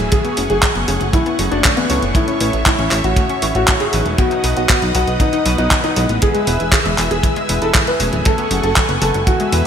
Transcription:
Already playing: F#3 A3 C#4 G#4 G#5
0.12 F#3 A3 G#4 F#5 C#6, kick, closed hi-hat
0.25 B3, closed hi-hat
0.37 F#1 C#3 F#3 A3 C#4 G#4, open hi-hat
0.50 F#1 F#3 G#4, closed hi-hat
0.63 F#3, kick, clap, closed hi-hat
0.75 F#1 B3, closed hi-hat
0.88 F#1 C#3 F#3 A3 C#4 G#4, open hi-hat
1.01 F#1 F#3, closed hi-hat
1.13 F#3 E4, kick, closed hi-hat
1.26 B3, closed hi-hat
1.39 F#1 C#3 F#3 A3 C#4 G#4, open hi-hat
1.51 F#1 F#3 A3 C#4 D4 F#4 G#4, closed hi-hat
1.64 C#4, kick, clap, closed hi-hat
1.77 E3 B3, closed hi-hat
1.90 C#2 A2 F#3 A3 C#4 E4 C#5, open hi-hat
2.02 F#1 F#3, closed hi-hat
2.15 A3 E4 C#5 E5, kick, closed hi-hat
2.28 C#4, closed hi-hat
2.40 A1 A2 E3 A3 C#4 E4 C#5, open hi-hat
2.53 A1 A3, closed hi-hat
2.66 A3 E4, kick, clap, closed hi-hat
2.79 A1 C#4, closed hi-hat
2.91 A1 A2 E3 A3 C#4 E4 C#5, clap, open hi-hat
3.04 A1 A3 F#4, closed hi-hat
3.16 A3, kick, closed hi-hat
3.29 C#4, closed hi-hat
3.42 A1 A2 E3 A3 C#4 E4 C#5, open hi-hat
3.55 A1 A2 A3 C#4 E4 F#4 C#5, closed hi-hat
3.68 A3, kick, clap, closed hi-hat
3.80 C#4 G#4, closed hi-hat
3.93 A1 B2 E3 F#3 B3 D#4 B4, open hi-hat
4.06 E1 A3, closed hi-hat
4.18 B3 F#4 B4 D#5 F#5 D#6, kick, closed hi-hat
4.31 D#4, closed hi-hat
4.44 B1 B2 F#3 B3 D#4 B4, open hi-hat
4.57 B1 B3 F#4, closed hi-hat
4.69 B3, kick, clap, closed hi-hat
4.82 B1 D#4, closed hi-hat
4.95 B1 B2 F#3 B3 D#4 F#4 B4, open hi-hat
5.07 B1 B3, closed hi-hat
5.20 B3 D#4, kick, closed hi-hat
5.33 D#4, closed hi-hat
5.46 B1 B2 F#3 B3 D#4 B4, open hi-hat
5.58 B1 B2 F#3 B3 D#4 B4, closed hi-hat
5.71 B3, kick, clap, closed hi-hat
5.84 D#4, closed hi-hat
5.96 B1 F#3 G#3 B3 E4 B4, open hi-hat
6.09 A1 B3, closed hi-hat
6.22 E3 G#4 E5 G#5 E6, kick, closed hi-hat
6.35 G#3, closed hi-hat
6.47 E1 B2 G#3 B3 E4 B4, open hi-hat
6.60 E1 E3, closed hi-hat
6.72 E3 G#4, kick, clap, closed hi-hat
6.85 E1 G#3, closed hi-hat
6.98 E1 B2 G#3 B3 E4 B4, clap, open hi-hat
7.11 E1 E3 G#4, closed hi-hat
7.23 E3, kick, closed hi-hat
7.36 G#3, closed hi-hat
7.49 E1 B2 G#3 B3 E4 B4, open hi-hat
7.62 E1 E3 G#3 B3 E4 A4 B4, closed hi-hat
7.75 E3, kick, clap, closed hi-hat
7.87 G#3 B4, closed hi-hat
8.00 E1 B2 F#3 A3 C#4 G#4, open hi-hat
8.13 D1 E3, closed hi-hat
8.25 F#3 A4 F#5 C#6, kick, closed hi-hat
8.38 B3, closed hi-hat
8.51 F#1 C#3 F#3 A3 C#4 G#4, open hi-hat
8.63 F#1 F#3 A4, closed hi-hat
8.76 F#3, kick, clap, closed hi-hat
8.89 F#1 B3, closed hi-hat
9.02 F#1 C#3 G#3 B3 E4 A4 B4, open hi-hat
9.14 F#1 F#3, closed hi-hat
9.27 E3 F#4 B4 E5 E6, kick, closed hi-hat
9.40 G#3, closed hi-hat
9.52 E2 B2 G#3 B3 E4 B4, open hi-hat

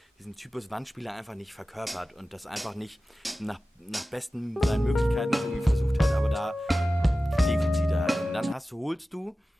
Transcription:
1.87 closed hi-hat
2.56 closed hi-hat
3.25 closed hi-hat
3.94 closed hi-hat
4.56 G4
4.61 A#1 C#3 G#3 C4 G#4, kick, closed hi-hat
4.95 A#4, shaker
5.33 cross-stick, closed hi-hat
5.54 muted fingered electric bass stroke
5.67 C2, kick, shaker
6.00 C#2 C#5, kick, closed hi-hat
6.35 shaker
6.69 F2 F5, cross-stick, closed hi-hat
7.04 C#2, kick, shaker
7.33 D5
7.38 D#2 F3 G#3 C#4 D#5, kick, closed hi-hat
7.61 cross-stick
7.74 shaker
8.07 C#5, cross-stick, closed hi-hat
8.42 F3 G#3 C#4, shaker

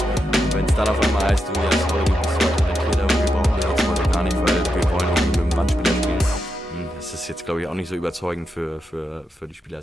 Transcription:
Already playing: G#1 G#3 D#4 F#4 B4 D#5
0.17 G#1, kick, closed hi-hat
0.34 snare, closed hi-hat
0.51 closed hi-hat
0.69 C#2 C#4 G#4 D#5, kick, closed hi-hat
0.86 closed hi-hat
0.94 cross-stick
1.03 C#2, snare, closed hi-hat
1.20 B1, closed hi-hat
1.29 kick
1.38 closed hi-hat
1.55 D#2, closed hi-hat
1.72 snare, closed hi-hat
1.81 cross-stick
1.89 closed hi-hat
2.06 kick, closed hi-hat
2.24 closed hi-hat
2.32 cross-stick
2.41 snare, closed hi-hat
2.58 kick, closed hi-hat
2.75 closed hi-hat
2.93 C#2, kick, closed hi-hat
3.10 snare, closed hi-hat
3.27 closed hi-hat
3.44 C#2, kick, closed hi-hat
3.62 closed hi-hat
3.70 cross-stick
3.79 C#2, snare, closed hi-hat
3.96 B1, closed hi-hat
4.05 kick
4.13 B1, closed hi-hat
4.31 closed hi-hat
4.48 snare, closed hi-hat
4.57 cross-stick
4.65 B1, closed hi-hat
4.82 E2, kick, closed hi-hat
5.00 closed hi-hat
5.08 cross-stick
5.17 C#2, snare, closed hi-hat
5.34 kick, closed hi-hat
5.51 closed hi-hat
5.69 B1, kick, closed hi-hat
5.86 snare, closed hi-hat
6.03 closed hi-hat
6.20 G#1 G#3 D#4 F#4 G#4, kick, crash
6.25 B4
6.31 D#5

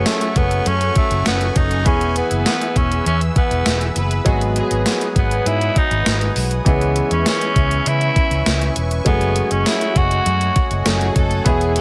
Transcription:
Already playing: F#3 A3 C#4 G#4 A4 F#5 G#5 C#6
0.06 A3, snare, closed hi-hat, tambourine
0.21 closed hi-hat
0.36 F#1 B3, kick, closed hi-hat
0.51 closed hi-hat
0.66 F#2 C#4, closed hi-hat
0.81 closed hi-hat
0.96 A3, kick, closed hi-hat
1.11 F#1, closed hi-hat
1.26 F#1 B3, snare, closed hi-hat, tambourine
1.41 closed hi-hat
1.56 F#1 D#4, kick, closed hi-hat
1.71 closed hi-hat
1.84 E1 E3 B3 C#4 E4 G#4 B4 E5 E6, kick, closed hi-hat
2.01 closed hi-hat
2.16 B3, closed hi-hat
2.31 F#1, closed hi-hat
2.46 B3, snare, closed hi-hat, tambourine
2.62 closed hi-hat
2.76 E1 C#4, kick, closed hi-hat
2.92 closed hi-hat
3.06 E2 C#4, closed hi-hat
3.21 closed hi-hat
3.36 B3, kick, closed hi-hat
3.51 E1, closed hi-hat
3.66 E1, snare, closed hi-hat, tambourine
3.81 closed hi-hat
3.96 F#1 B4, closed hi-hat
4.11 closed hi-hat
4.25 G#1 F#3 G#3 B3 F#4 G#4 B4 D#5 F#5 G#5 D#6, kick, closed hi-hat
4.41 closed hi-hat
4.56 G#4, closed hi-hat
4.71 G#1, closed hi-hat
4.86 snare, closed hi-hat, tambourine
5.01 closed hi-hat
5.16 G#1 B3, kick, closed hi-hat
5.31 closed hi-hat
5.46 G#2 E4, closed hi-hat
5.61 closed hi-hat
5.76 D#4, kick, closed hi-hat
5.91 G#1, closed hi-hat
6.06 G#1, snare, closed hi-hat, tambourine
6.21 closed hi-hat
6.36 B1, open hi-hat
6.51 closed hi-hat
6.65 C#2 E3 G#3 B3 C#4 G#4 B4 E5 G#5 C#6, kick, closed hi-hat
6.81 closed hi-hat
6.96 closed hi-hat
7.11 E2 C#4, closed hi-hat
7.26 C#4, snare, closed hi-hat, tambourine
7.41 closed hi-hat
7.56 C#2, kick, closed hi-hat
7.71 closed hi-hat
7.86 C#3 E4, closed hi-hat
8.01 closed hi-hat
8.16 kick, closed hi-hat
8.31 C#2, closed hi-hat
8.46 C#2, snare, closed hi-hat, tambourine
8.61 closed hi-hat
8.76 E1, closed hi-hat
8.91 closed hi-hat
9.05 F#1 F#3 G#3 A3 B3 C#4 F#4 G#4 D#5 F#5 G#5, kick, closed hi-hat
9.21 closed hi-hat
9.36 closed hi-hat
9.51 F#1 C#4, closed hi-hat
9.66 E4, snare, closed hi-hat, tambourine
9.81 closed hi-hat
9.96 F#1 F#4, kick, closed hi-hat
10.11 closed hi-hat
10.26 F#2, closed hi-hat
10.41 closed hi-hat
10.56 kick, closed hi-hat
10.71 F#1, closed hi-hat
10.85 F#1 F#3 A3 C#4 G#4 G#5, snare, closed hi-hat, tambourine
11.01 closed hi-hat
11.16 F#1 A4, kick, closed hi-hat
11.31 closed hi-hat
11.45 E1 G#3 B3 E4 G#4 B4 C#5 E5 E6, kick, closed hi-hat
11.61 closed hi-hat
11.76 G#4, closed hi-hat

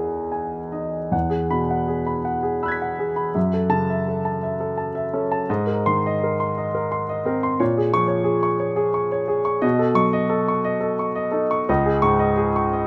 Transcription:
Already playing: E2 D#4 G#4 A#4 G#5
0.32 G#5
0.72 D#4 D#5
1.12 E2 F#5
1.30 G#4
1.51 B2 B5
1.71 F#5
1.88 G#4
2.06 B5
2.25 F#5
2.43 G#4
2.63 B5 E6 F#6
2.68 G#6 B6
2.82 F#5
2.99 G#4
3.16 B5
3.35 F#2 E5
3.53 A4
3.69 C#3 A5
3.90 E5
4.08 A4
4.25 A5
4.43 E5
4.60 A4
4.78 A5
4.95 E5
5.13 C#4 A4
5.32 A5
5.49 G#2 D#5
5.67 A#4
5.86 D#3 C6
6.06 D#5
6.24 A#4
6.40 C6
6.58 D#5
6.75 A#4
6.92 C6
7.09 D#5
7.25 C4 A#4
7.43 C6
7.60 A#2 C#5
7.77 G#4
7.93 F3 C#6
8.08 C#5
8.24 G#4
8.43 C#6
8.59 C#5
8.76 G#4
8.94 C#6
9.12 C#5
9.28 G#4
9.45 C#6
9.62 B2 D#5
9.79 A4
9.95 F#3 C#6
10.13 D#5
10.29 A4
10.48 C#6
10.64 D#5
10.80 A4
10.99 C#6
11.15 D#5
11.31 D#4 A4
11.51 C#6
11.69 C#2 D#5
11.86 G#4
12.02 G#2 C#6
12.19 D#5
12.37 G#4
12.56 C#6
12.73 D#5

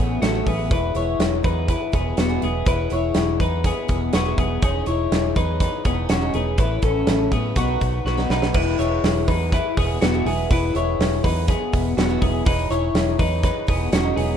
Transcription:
Already playing: A3 B3 C#4 G#4
0.00 A1 B3 C#4 E4 A4 B4
0.22 A1 A3 C#4 F#4 A4 B4, snare, closed hi-hat
0.34 A2 A3 B3 C#4 E4
0.46 A1 B3 C#4 G#4 A4 B4, kick, open hi-hat
0.71 E1 G#3 B3 E4 G#4 B4, kick, closed hi-hat
0.94 E1 G#3 B3 E4 G#4 B4 C#5, closed hi-hat
1.19 E1 E4 G#4 B4, snare, closed hi-hat
1.43 E2 G#3 B3 D#4 E4 G#4 B4 C#5, kick, closed hi-hat
1.68 E4 G#4 B4, kick, closed hi-hat
1.92 E1 G#3 B3 E4 G#4 B4, kick, closed hi-hat
2.17 E1 B3 E4 F#4 G#4 B4, snare, closed hi-hat
2.29 E2 E3 G#3 B3 E4 G#4
2.42 E1 B3 E4 G#4 B4, closed hi-hat
2.65 E1 G#3 B3 E4 G#4 B4, kick, closed hi-hat
2.90 E1 G#3 B3 E4 G#4 B4 C#5, closed hi-hat
3.14 E1 E4 G#4 B4, snare, closed hi-hat
3.40 E2 G#3 B3 D#4 E4 G#4 B4, kick, closed hi-hat
3.64 B3 E4 G#4 B4, kick, snare, closed hi-hat
3.88 E1 G#3 B3 E4 G#4 B4, kick, closed hi-hat
4.13 E1 B3 E4 F#4 G#4 B4, snare, closed hi-hat
4.25 E2 E3 G#3 B3 E4 G#4
4.38 E1 B3 E4 G#4 B4, kick, closed hi-hat
4.62 E1 G#3 C#4 D#4 E4 G#4 C#5, kick, closed hi-hat
4.86 E1 G#3 C#4 D#4 E4 G#4 C#5, closed hi-hat
5.11 E1 D#4 E4 C#5, snare, closed hi-hat
5.36 E2 G#3 C#4 D#4 E4 G#4 B4 C#5, kick, closed hi-hat
5.60 D#4 E4 B4 C#5, kick, snare, closed hi-hat
5.85 E1 G#3 B3 C#4 D#4 E4 G#4 C#5, kick, closed hi-hat
6.09 E1 C#4 D#4 E4 F#4 C#5, snare, closed hi-hat
6.21 E2 E3 G#3 C#4 D#4 G#4
6.34 E1 B3 D#4 E4 G#4 C#5, closed hi-hat
6.58 A1 A3 B3 C#4 E4 A4 B4, kick, closed hi-hat
6.82 A1 A3 B3 C#4 E4 A4 B4, kick, closed hi-hat
7.07 A1 C#4 A4 B4, snare, closed hi-hat
7.32 A2 A3 B3 C#4 E4 G#4 A4, kick, closed hi-hat
7.56 B1 B2 D#3 F#3 B3 D#4 F#4 B4, kick, closed hi-hat
7.80 B1 F#3 B3 D#4 F#4 B4, kick, closed hi-hat
8.05 B1 B3 D#4 F#4 B4, snare
8.17 B2 D#3 F#3 B3 D#4 B4, snare
8.30 B1 D#4 F#4 B4, snare
8.42 snare
8.54 E1 G#3 B3 E4 G#4 B4, kick, crash
8.78 E1 G#3 B3 E4 G#4 B4 C#5, hi-hat pedal, open hi-hat
9.04 E1 E4 G#4 B4, snare, hi-hat pedal, open hi-hat
9.28 E2 G#3 B3 D#4 E4 G#4 B4, kick, hi-hat pedal, open hi-hat
9.52 E4 G#4 B4, kick, snare, hi-hat pedal, open hi-hat
9.76 E1 G#3 B3 E4 G#4 B4, kick, hi-hat pedal, open hi-hat
10.00 E1 B3 E4 F#4 G#4 B4, snare, hi-hat pedal, open hi-hat
10.14 E2 E3 G#3 B3 E4 G#4
10.25 E1 B3 E4 G#4 B4, hi-hat pedal, open hi-hat
10.50 E1 G#3 B3 E4 G#4 B4, kick, hi-hat pedal, open hi-hat
10.73 E1 G#3 B3 E4 G#4 B4 C#5, hi-hat pedal, open hi-hat
10.99 E1 E4 G#4 B4, snare, hi-hat pedal, open hi-hat
11.24 E2 G#3 B3 D#4 E4 G#4 B4, kick, hi-hat pedal, open hi-hat
11.48 B3 E4 G#4 B4, kick, snare, hi-hat pedal, open hi-hat
11.73 E1 G#3 B3 E4 G#4 B4, kick, hi-hat pedal, open hi-hat
11.97 E1 B3 E4 F#4 G#4 C#5 F#5, snare, hi-hat pedal, open hi-hat
12.09 E2 E3 G#3 B3 E4 G#4
12.21 E1 B3 E4 G#4 B4 G#5, kick, hi-hat pedal, open hi-hat
12.45 E1 G#3 C#4 D#4 E4 G#4 B4 C#5, kick, hi-hat pedal, open hi-hat
12.70 E1 G#3 C#4 D#4 E4 G#4 C#5, hi-hat pedal, open hi-hat
12.94 E1 D#4 E4 C#5, snare, hi-hat pedal, open hi-hat
13.19 E2 G#3 C#4 D#4 E4 G#4 B4 C#5, kick, hi-hat pedal, open hi-hat
13.43 D#4 E4 B4 C#5, kick, snare, hi-hat pedal, open hi-hat
13.67 E1 G#3 B3 C#4 D#4 E4 G#4 C#5, kick, hi-hat pedal, open hi-hat
13.92 E1 C#4 D#4 E4 F#4 C#5, snare, hi-hat pedal, open hi-hat
14.03 E2 E3 G#3 C#4 D#4 G#4
14.16 E1 B3 D#4 E4 G#4 C#5, hi-hat pedal, open hi-hat

